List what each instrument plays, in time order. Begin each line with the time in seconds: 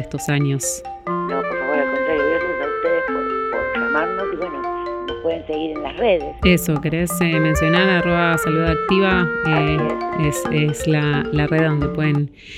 Already playing: balafon A#4 D5 D#5
0.18 balafon G5
0.40 balafon F4
0.63 balafon C5
0.85 balafon G5
1.07 balafon F3, clarinet F4
1.29 clarinet A4, balafon D5
1.44 clarinet D5
1.52 balafon F4, clarinet C5
1.74 balafon C4
1.96 balafon C5
2.18 balafon A4, clarinet C5
2.41 balafon F4
2.63 clarinet A4, balafon A#4
2.85 clarinet C5, balafon D5
3.08 balafon C4, clarinet A4
3.30 balafon G4
3.53 clarinet C5, balafon D5
3.75 balafon A#3, clarinet A#4
3.98 clarinet A4, balafon G5
4.19 clarinet G4, balafon A#4
4.42 balafon F4, clarinet F4
4.64 balafon F5
4.86 balafon D5
5.08 balafon A#4
5.31 balafon D#5
5.53 balafon G5
5.76 balafon F4
5.98 balafon C5
6.20 balafon G5
6.42 balafon F3 A4, calabash thump
6.76 calabash click
6.99 calabash thump
7.10 balafon F3
7.21 calabash click
7.32 balafon G4, clarinet C5
7.43 calabash click
7.55 clarinet D5, calabash thump
7.76 balafon F3, clarinet C5, calabash click
7.89 calabash click
7.99 clarinet C5, balafon D5, calabash click
8.10 calabash thump
8.20 clarinet A#4, calabash click
8.34 calabash click
8.42 balafon F3, clarinet A4
8.66 clarinet A4, balafon A#4, calabash thump, calabash click
8.88 clarinet F4, calabash click
9.10 balafon A#3, clarinet A#4, calabash thump
9.45 balafon G5, calabash click
9.56 clarinet G4, balafon F5
9.67 balafon D#5, calabash thump
9.78 balafon A#3 D5, clarinet F4
9.90 balafon D#5, calabash click
10.01 balafon F5
10.12 balafon D#5, calabash click
10.23 balafon D5, calabash thump
10.35 balafon C5
10.45 balafon A#3 A#4, calabash click
10.57 balafon A4, calabash click
10.68 balafon A#4, calabash click
10.80 balafon C5, calabash thump
10.90 balafon A#4, calabash click
11.02 balafon A4
11.13 balafon A#3 G4
11.25 balafon A4
11.35 balafon G4, calabash thump, calabash click
11.48 balafon F4
11.58 balafon D#4, calabash click
11.71 balafon D4
11.81 balafon F3 A4, calabash thump
12.04 balafon F4
12.15 calabash click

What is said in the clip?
estos años. No, por favor, al contrario, gracias a ustedes por, por llamarnos y bueno, nos pueden seguir en las redes. Eso, ¿querés eh, mencionar? Arroba Salud Activa eh, es. es. la, la, red donde pueden